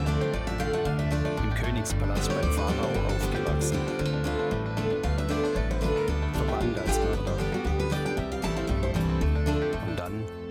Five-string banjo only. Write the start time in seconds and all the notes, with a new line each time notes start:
0.07 D4
0.21 G4
0.34 A3
0.47 D4
0.60 G4
0.74 A3
0.87 D4
0.99 A3
1.12 D4
1.25 A3
1.37 D4
1.51 G4
1.63 A3
1.77 D4
1.90 G3
2.04 D4
2.16 B3
2.30 G4
2.43 G3
2.57 D4
2.68 G3
2.83 D4
2.95 G3
3.09 D4
3.20 B3
3.35 G4
3.47 G3
3.61 D4
3.72 G3
3.87 D4
3.99 G3
4.05 A3
4.13 D4
4.25 D4
4.39 D4
4.52 A3
4.66 D4
4.77 A3
4.91 D4
5.03 A3
5.18 D4
5.30 G4
5.44 D4
5.57 A3
5.70 D3
5.82 D4
5.96 A3
6.09 D4
6.22 A3
6.35 D4
6.48 A3
6.61 D4
6.74 D4
6.87 G4
7.00 D4
7.13 B3
7.27 G3
7.39 D4
7.52 G3
7.66 B3
7.79 D4
7.92 G4
8.05 D4
8.18 G3
8.44 E4
8.57 C4
8.69 G3
8.84 E4
8.96 G3
9.09 C4
9.22 A3
9.35 D4
9.48 D4
9.62 G4
9.73 A3
9.88 D4